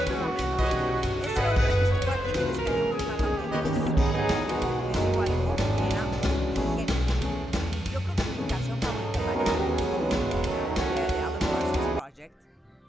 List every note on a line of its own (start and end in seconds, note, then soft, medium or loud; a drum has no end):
0.06 0.25 C#2 medium
0.06 0.25 E3 medium
0.06 0.25 G#3 medium
0.06 0.25 A#3 medium
0.06 0.25 C#4 medium
0.06 1.25 F#4 medium
0.06 0.25 G#4 medium
0.06 kick soft
0.06 ride medium
0.26 muted upright bass stroke soft
0.39 0.71 C2 medium
0.39 kick soft
0.39 hi-hat pedal medium
0.39 ride medium
0.58 1.01 G#4 medium
0.58 1.01 B4 medium
0.58 1.02 C#5 medium
0.58 1.02 D#5 medium
0.58 kick medium
0.58 ride soft
0.71 1.03 B1 medium
0.71 0.90 D#3 medium
0.71 0.89 G3 soft
0.71 0.90 B3 soft
0.71 0.90 C#4 soft
0.71 0.90 G4 medium
0.71 kick soft
0.71 ride medium
1.03 1.36 G1 medium
1.03 kick soft
1.03 hi-hat pedal medium
1.03 ride medium
1.24 1.37 A4 medium
1.24 ride soft
1.36 1.68 G#1 medium
1.36 1.85 G#4 medium
1.36 1.85 B4 medium
1.36 1.58 B4 loud
1.36 1.85 D#5 medium
1.36 1.85 F#5 medium
1.36 kick soft
1.36 ride medium
1.56 1.89 B4 medium
1.56 kick medium
1.56 crash medium
1.69 2.00 F#1 medium
1.69 hi-hat pedal medium
1.91 2.03 C#5 medium
2.02 2.33 F1 medium
2.02 kick soft
2.02 ride medium
2.07 2.23 C5 medium
2.25 2.35 B4 medium
2.34 2.66 C2 medium
2.34 2.52 D#3 medium
2.34 2.52 F#3 medium
2.34 2.52 A3 medium
2.34 2.53 C4 medium
2.34 2.53 F4 medium
2.34 2.55 B4 medium
2.34 kick soft
2.34 hi-hat pedal medium
2.34 ride medium
2.54 ride soft
2.59 2.89 A#4 medium
2.67 2.85 A#1 medium
2.67 2.85 E3 medium
2.67 2.85 G#3 medium
2.67 2.85 A#3 medium
2.67 2.85 C#4 medium
2.67 2.85 G#4 medium
2.67 kick soft
2.67 ride medium
2.85 muted upright bass stroke soft
2.91 3.21 G#4 medium
2.99 3.31 C#2 medium
2.99 kick soft
2.99 hi-hat pedal medium
2.99 ride medium
3.19 3.31 D#3 medium
3.19 3.31 A#3 soft
3.19 3.31 B3 medium
3.19 3.31 C#4 medium
3.19 3.31 D#4 medium
3.19 kick soft
3.19 ride medium
3.24 3.33 G#4 medium
3.32 3.63 D#2 medium
3.36 3.86 G4 medium
3.44 high tom medium
3.51 3.60 G4 medium
3.51 3.60 B4 medium
3.51 3.60 C#5 medium
3.51 3.60 D#5 medium
3.51 high tom medium
3.62 3.82 G2 medium
3.62 3.93 D#3 medium
3.62 3.82 D#3 medium
3.62 3.94 G3 medium
3.62 3.94 A#3 medium
3.62 3.82 A#3 medium
3.62 3.82 B3 medium
3.62 3.94 C#4 medium
3.62 3.82 C#4 medium
3.62 3.83 A#4 medium
3.62 hi-hat pedal medium
3.62 high tom medium
3.76 high tom medium
3.84 muted upright bass stroke soft
3.84 high tom medium
3.95 4.28 G#2 medium
3.95 4.12 F#3 medium
3.95 4.13 B3 medium
3.95 4.13 D#4 medium
3.95 4.12 G#4 loud
3.95 kick medium
3.95 crash medium
4.14 4.45 F#3 medium
4.14 4.45 B3 medium
4.14 4.45 D#4 loud
4.14 4.45 G#4 loud
4.29 4.60 D#2 medium
4.29 kick soft
4.29 snare medium
4.29 hi-hat pedal medium
4.29 ride medium
4.46 4.79 D#3 medium
4.46 4.60 F#3 medium
4.46 4.80 G#3 medium
4.46 4.60 G#3 medium
4.46 4.80 B3 medium
4.46 4.60 B3 medium
4.46 4.61 D#4 medium
4.46 4.80 F#4 medium
4.46 4.61 G#4 medium
4.46 ride medium
4.62 4.93 B1 medium
4.62 kick soft
4.62 ride medium
4.80 5.26 D#3 medium
4.80 5.25 F#3 medium
4.80 5.24 G#3 medium
4.80 5.27 A#3 medium
4.94 5.26 F#1 medium
4.94 5.27 B2 medium
4.94 5.26 F#3 medium
4.94 5.27 G#3 medium
4.94 5.27 D#4 medium
4.94 5.27 G#4 medium
4.94 kick soft
4.94 snare medium
4.94 hi-hat pedal medium
4.94 ride medium
5.13 ride soft
5.25 5.58 E1 medium
5.25 5.44 D3 medium
5.25 5.44 F#3 medium
5.25 5.44 G#3 medium
5.25 5.44 B3 medium
5.25 kick soft
5.25 ride medium
5.45 5.55 F#3 medium
5.45 5.56 G#3 medium
5.45 5.55 B3 medium
5.45 5.58 C#4 medium
5.56 5.90 G#1 medium
5.56 6.42 F#3 medium
5.56 6.42 G#3 medium
5.56 6.42 B3 medium
5.56 6.42 D4 medium
5.56 kick soft
5.56 snare medium
5.56 hi-hat pedal medium
5.56 ride medium
5.78 5.90 E3 medium
5.78 5.90 G#3 medium
5.78 5.90 C#4 medium
5.78 5.90 D4 medium
5.78 5.90 F#4 medium
5.78 ride medium
5.91 6.23 B1 medium
5.91 kick soft
5.91 ride medium
6.11 snare soft
6.23 6.55 C#2 medium
6.23 6.54 E3 medium
6.23 6.56 G#3 medium
6.23 6.55 C#4 medium
6.23 6.56 D4 medium
6.23 6.56 F#4 medium
6.23 kick soft
6.23 snare medium
6.23 hi-hat pedal medium
6.23 ride medium
6.56 6.87 A1 medium
6.56 6.74 E3 medium
6.56 6.74 A3 medium
6.56 6.74 B3 medium
6.56 6.74 C#4 medium
6.56 6.74 G#4 medium
6.56 kick soft
6.56 ride medium
6.88 7.20 B1 loud
6.88 kick soft
6.88 snare medium
6.88 hi-hat pedal medium
6.88 ride medium
7.08 snare medium
7.08 ride soft
7.21 7.52 D#2 medium
7.21 7.39 E3 medium
7.21 7.39 A3 medium
7.21 7.39 B3 medium
7.21 7.39 C#4 medium
7.21 7.39 G#4 medium
7.21 kick soft
7.21 ride medium
7.53 7.85 E2 loud
7.53 kick soft
7.53 snare medium
7.53 hi-hat pedal medium
7.53 ride medium
7.73 ride medium
7.86 8.17 F#2 medium
7.86 kick soft
7.86 ride medium
8.18 8.49 A2 medium
8.18 kick soft
8.18 snare medium
8.18 hi-hat pedal medium
8.18 ride medium
8.38 8.49 D#3 medium
8.38 8.49 A3 medium
8.38 8.49 B3 medium
8.38 8.49 C#4 medium
8.38 8.50 G#4 medium
8.49 8.81 B2 medium
8.49 kick soft
8.49 ride medium
8.82 9.14 G#2 medium
8.82 9.13 F#3 medium
8.82 9.13 C#4 medium
8.82 9.13 D#4 medium
8.82 9.13 A4 medium
8.82 kick soft
8.82 snare medium
8.82 hi-hat pedal soft
8.82 ride medium
9.14 9.46 E2 medium
9.14 9.34 F#3 loud
9.14 9.34 B3 medium
9.14 9.34 D#4 medium
9.14 9.34 A#4 loud
9.14 kick soft
9.14 ride medium
9.34 9.77 E3 medium
9.34 9.57 F#3 loud
9.34 9.77 G#3 medium
9.34 9.77 B3 medium
9.34 9.57 B3 loud
9.34 9.77 C#4 medium
9.34 9.57 D#4 medium
9.34 9.77 F#4 medium
9.34 9.57 A#4 loud
9.46 9.78 D#2 loud
9.46 kick soft
9.46 snare medium
9.46 hi-hat pedal medium
9.46 ride medium
9.58 9.67 G4 medium
9.68 9.99 F#3 medium
9.68 9.99 B3 medium
9.68 10.00 C#4 medium
9.68 10.00 G#4 medium
9.78 10.11 C#2 medium
9.78 kick soft
9.78 ride medium
9.99 10.45 C#3 medium
9.99 10.10 E3 medium
9.99 10.44 F#3 medium
9.99 10.11 G#3 soft
9.99 10.45 G#3 medium
9.99 10.11 B3 medium
9.99 10.45 B3 medium
9.99 10.11 C#4 medium
9.99 10.11 D#4 medium
10.11 10.21 B1 medium
10.11 kick soft
10.11 snare medium
10.11 hi-hat pedal medium
10.11 ride medium
10.21 10.32 G#1 medium
10.31 10.43 E1 medium
10.31 ride medium
10.44 10.76 D#2 medium
10.44 10.65 D#3 medium
10.44 10.64 F#3 medium
10.44 10.65 A3 medium
10.44 10.64 C#4 medium
10.44 kick soft
10.44 ride medium
10.66 10.78 F#3 medium
10.66 10.76 A3 medium
10.66 10.76 C#4 medium
10.66 10.77 D#4 loud
10.76 11.08 C#2 loud
10.76 11.07 D#3 medium
10.76 11.37 A3 medium
10.76 11.07 C#4 medium
10.76 11.37 F#4 loud
10.76 kick soft
10.76 snare medium
10.76 hi-hat pedal medium
10.76 ride medium
10.96 ride medium
11.09 11.40 D2 medium
11.09 kick soft
11.09 ride medium
11.40 11.73 E2 loud
11.40 11.73 E3 medium
11.40 11.75 F#3 medium
11.40 11.75 A3 medium
11.40 11.74 B3 medium
11.40 11.74 C4 medium
11.40 11.74 D4 medium
11.40 11.74 F#4 medium
11.40 kick soft
11.40 snare medium
11.40 hi-hat pedal medium
11.40 ride medium
11.61 ride soft
11.74 11.99 C#2 medium
11.74 11.93 E3 medium
11.74 11.93 B3 medium
11.74 11.94 D#4 medium
11.74 11.93 G#4 loud
11.74 kick soft
11.74 ride medium
11.94 11.99 E3 loud
11.94 11.99 B3 medium
11.94 11.99 D#4 medium
11.94 11.99 G#4 loud